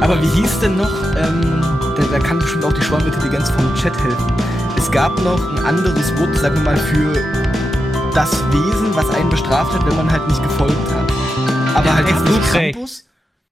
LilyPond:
<<
  \new Staff \with { instrumentName = "Glockenspiel" } { \time 4/4 \key c \major \tempo 4 = 152 f'''2 f'''8 g'''8 e'''8. r16 | d'''8 d'''4 e'''8 g'''4 g'''4 | f'''4 d'''4 d'''4. r8 | d'''8 d'''4 e'''8 g'''4 a'''4 |
f'''4 g'''4 a'''4. r8 | c'''8 e'''4 d'''4 c'''8 bes''4 | d'''4. e'''4. r4 | d'''4 g'''8 f'''8 e'''8 d'''4 c'''8 | }
  \new Staff \with { instrumentName = "Harp" } { \time 4/4 \key c \major e'8 g'16 e'16 g'8 e'16 g'8 e'16 g'8 e'16 c'8 e'16 | e'8 g'16 e'16 g'8 e'16 g'8 e'16 g'8 e'16 d'8 f'16 | d'8 f'16 d'16 f'8 d'16 f'8 d'16 f'8 e'16 d'8 f'16 | e'8 g'16 e'16 g'8 e'16 g'8 e'16 g'8 e'16 c'8 e'16 |
e'8 g'16 e'16 g'8 e'16 g'8 e'16 g'8 e'16 c'8 e'16 | e'8 g'16 e'16 g'8 e'16 g'8 e'16 g'8 e'16 d'8 f'16 | d'8 f'16 d'16 f'8 d'16 g'8 e'16 g'8 e'16 c'8 e'16 | r16 d'8 r16 c'16 d'16 e'16 d'16 e'16 g'16 e'8 g'8 e'16 b16 | }
  \new Staff \with { instrumentName = "Clean electric guitar" } { \time 4/4 \key c \major << { b'8 e'8 b'8 e'4. e'8 <g e' g' b'>8 | e'8 b'8 e'2~ e'8 g'16 a'16 | d'8 a'8 d'4. d'4 a'8 | b'8 c'8 b'8 c'2~ c'8 |
b'8 e'8 b'8 e'4. e'8 b'8 | e'8 b'8 e'2~ e'8 bes'8 | c'16 d'16 bes'8 d'4 b'8 e'8 b'8 e'8 | <g e' g' b'>8 e'8 g'2 e'8 g'8 | } \\ { g,2 d8 g4 c8~ | c4. g,8 g8 c8 b,8 bes,8~ | bes,4. bes,8 g4 g8 bes,8 | a,2 e8 a8 b,8 a,8 |
g,2 d8 g4 c8~ | c4. g,8 g8 c8 b,8 bes,8~ | bes,4. bes,8 c2 | c4. g8 g,8 g4. | } >> }
  \new Staff \with { instrumentName = "Overdriven electric guitar" } { \time 4/4 \key c \major r1 | r1 | r1 | r1 |
r1 | r1 | r1 | <c g c' e'>8 r4 <c g c' e'>8 r4 <c g c' e'>8 r8 | }
  \new Staff \with { instrumentName = "Fingered electric bass" } { \clef bass \time 4/4 \key c \major g,,16 b,,16 g,,8 f,,16 b,,8 r8. g,,4 c,8~ | c,16 c,16 b,,16 r16 c,16 c,8 r4. f,16 bes,,16 r16 | bes,,16 c,16 bes,,8 f,,16 c,8 r8. bes,,4. | a,,16 a,,16 g,,16 r16 a,,16 a,,8 r4. a,,16 d,8 |
g,,16 b,,16 g,,8 f,,16 b,,8 r8. b,,4 c,8~ | c,16 c,16 b,,16 r16 c,16 c,8 r4. c,16 bes,,16 r16 | bes,,16 c,16 bes,,8 f,,16 bes,,8 r16 c,8 c,8 a,,8 b,,8 | c,8 r16 c4 c,8. e,8 r16 c,8 r16 | }
  \new DrumStaff \with { instrumentName = "Drums" } \drummode { \time 4/4 <hh bd>8 hh16 bd16 <hh sn>16 sn16 <hh bd>8 <hh bd>16 sn16 hh16 bd16 <hh sn>8 <hh bd>8 | hh8 hh8 <hh sn>8 <hh bd>8 <hh bd>8 hh16 bd16 <hh sn>8 <hh bd>8 | hh8 hh16 bd16 <hh sn>8 <hh bd>8 <hh bd>16 sn16 hh16 bd16 <hh sn>16 sn16 hh16 sn16 | <hh bd>8 hh8 <hh sn>16 sn16 <hh bd>8 <hh bd>16 sn16 hh16 bd16 <hh sn>8 hh8 |
<hh bd>8 hh16 bd16 <hh sn>8 <hh bd>8 <hh bd>8 hh16 bd16 <hh sn>8 <hh bd>8 | hh8 hh8 <hh sn>8 <hh bd>8 <hh bd>16 sn16 hh16 bd16 <hh sn>8 <hh bd>8 | hh8 hh16 bd16 <hh sn>8 <hh bd>8 <hh bd>8 <hh sn>16 bd16 <hh sn>16 sn16 hh8 | <cymc bd>8 hh8 <hh sn>16 sn16 <hh sn>16 bd16 hh8 hh8 <hh sn>8 <hh bd>8 | }
>>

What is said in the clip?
aber nein. wie hieß denn noch, ähm, da, da kann bestimmt auch die Schwarmintelligenz vom Chat helfen. Es gab noch ein anderes Wort, sagen wir mal, für das Wesen, was einen bestraft hat, wenn man halt nicht gefolgt hat. Aber Ja, halt jetzt nicht. Krampus.